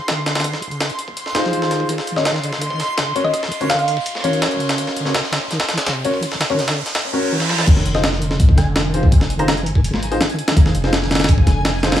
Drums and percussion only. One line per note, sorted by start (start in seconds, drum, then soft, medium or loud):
0.08 snare loud
0.08 closed hi-hat medium
0.26 snare loud
0.26 closed hi-hat medium
0.35 snare medium
0.35 closed hi-hat medium
0.40 snare medium
0.40 closed hi-hat medium
0.44 kick loud
0.44 closed hi-hat medium
0.53 snare medium
0.62 closed hi-hat medium
0.71 closed hi-hat soft
0.80 snare loud
0.80 closed hi-hat medium
0.90 closed hi-hat soft
0.99 closed hi-hat medium
1.08 kick medium
1.17 closed hi-hat medium
1.26 snare soft
1.35 snare loud
1.35 closed hi-hat medium
1.44 snare soft
1.53 closed hi-hat medium
1.62 snare soft
1.71 snare soft
1.71 closed hi-hat medium
1.80 kick medium
1.89 kick loud
1.89 closed hi-hat medium
1.98 snare soft
2.07 closed hi-hat medium
2.16 snare soft
2.25 snare loud
2.25 closed hi-hat medium
2.34 snare soft
2.43 closed hi-hat medium
2.53 snare soft
2.61 kick loud
2.61 closed hi-hat medium
2.70 kick medium
2.80 snare soft
2.80 closed hi-hat medium
2.98 snare loud
2.98 closed hi-hat medium
3.16 closed hi-hat medium
3.25 kick medium
3.34 kick loud
3.34 closed hi-hat medium
3.43 snare medium
3.52 closed hi-hat medium
3.61 closed hi-hat soft
3.70 snare loud
3.70 closed hi-hat medium
3.79 closed hi-hat soft
3.88 closed hi-hat medium
3.97 kick medium
4.06 closed hi-hat medium
4.15 snare soft
4.24 closed hi-hat medium
4.33 closed hi-hat soft
4.42 snare loud
4.42 closed hi-hat medium
4.51 closed hi-hat soft
4.60 closed hi-hat medium
4.69 snare loud
4.69 closed hi-hat medium
4.78 kick loud
4.78 closed hi-hat medium
4.87 snare soft
4.96 closed hi-hat medium
5.05 snare soft
5.14 snare loud
5.14 closed hi-hat medium
5.24 snare soft
5.33 snare loud
5.33 closed hi-hat medium
5.41 kick medium
5.51 snare soft
5.51 closed hi-hat medium
5.60 snare loud
5.60 closed hi-hat medium
5.68 snare loud
5.68 closed hi-hat medium
5.78 snare loud
5.78 closed hi-hat medium
5.87 snare loud
5.87 closed hi-hat medium
6.05 closed hi-hat medium
6.14 kick loud
6.23 kick loud
6.23 closed hi-hat medium
6.32 snare medium
6.41 snare loud
6.41 closed hi-hat medium
6.50 kick medium
6.59 snare soft
6.59 closed hi-hat medium
6.68 snare loud
6.68 closed hi-hat medium
6.77 kick medium
6.86 snare soft
6.86 closed hi-hat medium
6.95 snare loud
6.95 closed hi-hat medium
7.40 snare medium
7.49 snare medium
7.58 snare medium
7.67 kick loud
7.67 closed hi-hat medium
7.67 crash medium
7.77 snare soft
7.86 closed hi-hat medium
7.95 snare soft
8.04 snare loud
8.04 closed hi-hat medium
8.13 snare soft
8.22 closed hi-hat medium
8.31 snare medium
8.40 kick loud
8.40 closed hi-hat medium
8.49 kick loud
8.58 snare soft
8.58 closed hi-hat medium
8.76 snare loud
8.76 closed hi-hat medium
8.94 closed hi-hat medium
9.03 kick medium
9.12 kick loud
9.12 closed hi-hat medium
9.21 snare medium
9.30 closed hi-hat medium
9.39 closed hi-hat soft
9.48 snare loud
9.48 closed hi-hat medium
9.57 closed hi-hat soft
9.66 closed hi-hat medium
9.75 kick loud
9.84 closed hi-hat medium
9.94 snare soft
10.03 closed hi-hat medium
10.12 closed hi-hat soft
10.21 snare loud
10.21 closed hi-hat medium
10.30 closed hi-hat soft
10.39 closed hi-hat medium
10.48 snare loud
10.48 closed hi-hat medium
10.57 kick loud
10.57 closed hi-hat medium
10.66 snare soft
10.75 closed hi-hat medium
10.84 snare soft
10.93 snare loud
10.93 closed hi-hat medium
11.02 snare soft
11.11 snare medium
11.11 closed hi-hat medium
11.15 snare medium
11.15 closed hi-hat medium
11.20 snare medium
11.20 closed hi-hat medium
11.24 snare medium
11.24 closed hi-hat medium
11.29 kick loud
11.29 closed hi-hat medium
11.38 kick loud
11.47 snare soft
11.47 closed hi-hat medium
11.65 snare loud
11.65 closed hi-hat medium
11.83 snare loud
11.83 closed hi-hat medium
11.92 snare medium
11.92 closed hi-hat medium
11.97 snare medium
11.97 closed hi-hat medium